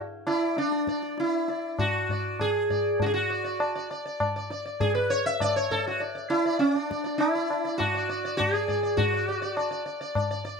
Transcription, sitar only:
0.27 0.58 E4 medium
0.27 0.55 D5 soft
0.58 1.19 D4 medium
0.58 0.86 D5 soft
0.89 1.17 D5 soft
1.20 1.82 E4 medium
1.49 1.77 D5 soft
1.79 2.40 F#4 medium
2.11 2.38 D5 soft
2.41 3.02 G#4 loud
2.70 2.98 D5 soft
3.02 3.06 F#4 medium
3.06 3.13 G#4 medium
3.14 3.87 F#4 medium
3.30 3.43 D5 soft
3.44 3.59 D5 soft
3.60 3.74 D5 soft
3.75 3.90 D5 soft
3.91 4.04 D5 soft
4.06 4.19 D5 soft
4.20 4.35 D5 soft
4.36 4.50 D5 soft
4.51 4.64 D5 soft
4.65 4.94 D5 soft
4.81 4.94 G#4 medium
4.95 5.11 B4 medium
5.10 5.25 C#5 loud
5.26 5.41 E5 loud
5.41 5.56 D5 loud
5.56 5.72 C#5 medium
5.71 5.87 A4 loud
5.87 6.01 F#4 medium
6.00 6.14 D5 soft
6.15 6.43 D5 soft
6.30 6.59 E4 medium
6.46 6.74 D5 soft
6.59 6.75 C#4 medium
6.75 7.18 D4 medium
6.75 6.89 D5 soft
6.90 7.03 D5 soft
7.04 7.33 D5 soft
7.18 7.81 E4 medium
7.35 7.50 D5 soft
7.51 7.64 D5 soft
7.65 7.93 D5 soft
7.78 8.37 F#4 loud
7.95 8.08 D5 soft
8.09 8.24 D5 soft
8.25 8.52 D5 soft
8.37 8.54 F#4 loud
8.53 8.93 G#4 loud
8.53 8.67 D5 soft
8.68 8.82 D5 soft
8.83 9.11 D5 soft
8.97 9.82 F#4 loud
9.14 9.27 D5 soft
9.28 9.41 D5 soft
9.42 9.56 D5 soft
9.57 9.70 D5 soft
9.71 9.84 D5 soft
9.86 10.00 D5 soft
10.01 10.15 D5 soft
10.16 10.29 D5 soft
10.31 10.44 D5 soft
10.45 10.59 D5 soft

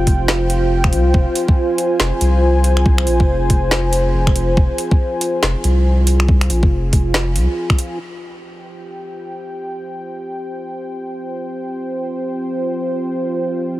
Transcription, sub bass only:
0.07 0.94 F1 loud
0.93 1.13 C2 loud
1.14 1.26 F1 loud
2.00 2.12 F1 loud
2.21 3.06 C2 medium
3.07 3.21 A#1 medium
3.20 3.49 F1 medium
3.50 4.13 F1 loud
4.14 4.56 F1 loud
4.57 4.69 F1 loud
5.43 5.55 F1 loud
5.64 6.49 C2 medium
6.50 6.64 A#1 medium
6.63 6.92 F1 loud
6.93 7.37 F1 loud
7.35 7.47 C2 medium

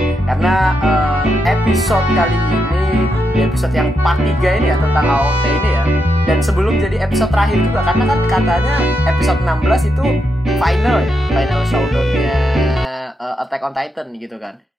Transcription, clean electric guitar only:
0.00 0.10 B4 medium
0.41 0.52 A3 medium
0.41 0.52 C#4 medium
0.41 0.52 F#4 medium
0.82 0.93 A3 medium
0.82 0.94 C#4 medium
0.82 0.94 F#4 medium
1.24 1.35 A3 medium
1.24 1.36 C#4 medium
1.24 1.36 F#4 loud
1.66 1.77 A3 medium
1.66 1.78 C#4 medium
1.66 1.78 F#4 loud
2.08 2.19 A3 medium
2.08 2.20 C#4 medium
2.08 2.20 F#4 medium
2.50 2.61 A3 medium
2.50 2.62 C#4 medium
2.50 2.62 F#4 medium
2.92 3.03 A3 medium
2.92 3.03 C#4 medium
2.92 3.04 F#4 medium
3.34 3.45 A3 medium
3.34 3.45 C#4 medium
3.34 3.46 F#4 medium
3.76 3.87 B3 medium
3.76 3.87 D4 medium
3.76 3.87 F#4 medium
4.18 4.29 B3 medium
4.18 4.29 D4 medium
4.18 4.30 F#4 medium
4.59 4.70 B3 medium
4.59 4.71 D4 medium
4.59 4.71 F#4 medium
5.02 5.13 B3 medium
5.02 5.13 D4 medium
5.02 5.13 F#4 medium
5.44 5.55 B3 medium
5.44 5.55 D4 medium
5.44 5.55 F#4 medium
5.85 5.96 B3 medium
5.85 5.96 D4 medium
5.85 5.97 F#4 medium
6.27 6.38 B3 medium
6.27 6.38 D4 medium
6.27 6.39 F#4 loud
6.69 6.80 B3 medium
6.69 6.80 D4 medium
6.69 6.81 F#4 medium
7.11 7.22 A3 medium
7.11 7.22 C#4 medium
7.11 7.23 F#4 loud
7.53 7.64 A3 medium
7.53 7.64 C#4 medium
7.53 7.64 F#4 loud
7.95 8.06 A3 medium
7.95 8.06 C#4 medium
7.95 8.06 F#4 loud
8.14 muted clean electric guitar stroke soft
8.36 8.47 A3 medium
8.36 8.48 C#4 medium
8.36 8.48 F#4 medium
8.78 8.89 B3 medium
8.78 8.90 D4 medium
8.78 8.90 F#4 loud
9.21 9.32 B3 medium
9.21 9.32 D4 medium
9.21 9.32 F#4 medium
9.62 9.73 B3 medium
9.62 9.73 D4 medium
9.62 9.74 F#4 medium
10.03 10.15 B3 medium
10.03 10.15 D4 medium
10.03 10.15 F#4 medium
10.45 10.57 B3 medium
10.45 10.57 D4 medium
10.45 10.57 F#4 medium
10.87 10.99 B3 medium
10.87 10.99 D4 medium
10.87 10.99 F#4 medium
11.29 11.40 B3 medium
11.29 11.41 D4 medium
11.29 11.41 F#4 medium
11.71 11.82 B3 medium
11.71 11.83 D4 medium
11.71 11.83 F#4 medium
12.13 12.24 B3 medium
12.13 12.24 D4 medium
12.13 12.25 F#4 medium
12.55 12.66 B3 medium
12.55 12.66 D4 loud
12.55 12.67 F#4 loud

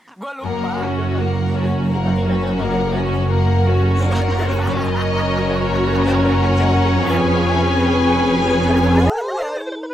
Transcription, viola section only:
0.44 0.79 A#3 soft
0.81 1.18 C#4 soft
1.17 1.54 A#3 soft
1.54 1.90 C#4 soft
1.90 2.22 A#3 soft
2.25 2.59 C#4 soft
2.60 2.94 A#3 soft
2.94 3.30 C#4 soft
3.30 3.65 A#3 soft
3.67 4.05 C#4 soft
4.06 4.46 A#3 soft
4.47 4.85 C#4 soft
4.86 9.10 C#4 soft
4.86 7.09 F#4 soft
7.13 9.10 G#4 soft

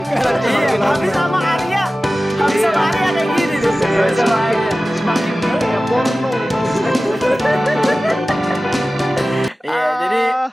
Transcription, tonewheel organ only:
0.23 0.56 G3 soft
0.23 0.56 C4 soft
0.23 0.56 E4 soft
1.13 1.82 F#3 soft
1.13 1.82 C4 soft
1.13 1.83 E4 medium
2.05 2.75 B3 medium
2.05 2.90 D4 medium
2.05 2.78 G4 medium
2.75 3.78 D3 medium
2.75 3.79 G3 medium
2.75 3.20 B3 medium
2.75 2.92 B4 loud
2.94 3.20 D4 medium
2.94 3.19 A4 loud
3.21 3.80 B3 medium
3.21 3.79 D4 medium
3.21 3.66 G4 loud
3.65 3.73 A4 loud
3.82 4.68 E3 medium
3.82 4.68 G3 medium
3.82 4.68 B3 medium
3.82 4.68 E4 medium
3.82 4.68 G4 medium
3.82 4.28 B4 loud
4.27 4.55 D5 loud
4.53 4.72 C5 loud
4.70 5.56 E3 medium
4.70 5.57 G#3 medium
4.70 5.57 D4 medium
4.70 5.16 G#4 medium
4.70 5.12 B4 loud
5.11 5.17 E5 medium
5.15 5.58 F4 medium
5.15 5.58 G#4 medium
5.15 5.49 D5 loud
5.60 7.35 C3 medium
5.60 6.32 A3 medium
5.60 6.32 C4 medium
5.60 6.46 E4 medium
5.60 5.94 A4 loud
5.93 6.01 B4 medium
6.00 6.10 A4 medium
6.10 6.21 G4 medium
6.21 6.32 A4 medium
6.32 6.48 E3 medium
6.32 6.49 A3 medium
6.32 6.49 C4 medium
6.32 6.51 B4 loud
6.52 6.77 C4 medium
6.52 6.77 E4 medium
6.52 6.76 A4 loud
6.78 7.36 C4 medium
6.78 7.36 E4 medium
6.78 7.23 G4 loud
7.23 7.31 A4 medium
7.38 8.06 F#3 medium
7.38 8.07 A3 medium
7.38 8.25 D4 medium
7.38 8.24 F#4 medium
7.38 7.85 B4 loud
7.84 8.08 D5 loud
8.10 8.18 C5 loud
8.28 8.60 F3 medium
8.28 8.61 A3 medium
8.28 8.61 B3 medium
8.28 9.14 D4 medium
8.28 8.73 F4 medium
8.28 8.73 B4 loud
8.74 9.15 F4 medium
8.74 9.15 B4 medium
8.74 9.07 D5 loud
9.19 9.48 E3 medium
9.19 9.48 G3 soft
9.19 9.48 C4 medium
9.19 9.48 E4 medium
9.19 9.48 G4 medium

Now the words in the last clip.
Karakter Iya, Semakin habis sama Arya. Habis Iya. sama Arya kayak gini nih. Iya, semakin Arya. semakin ini ya porno bahasanya. Makin porno. Iya, jadi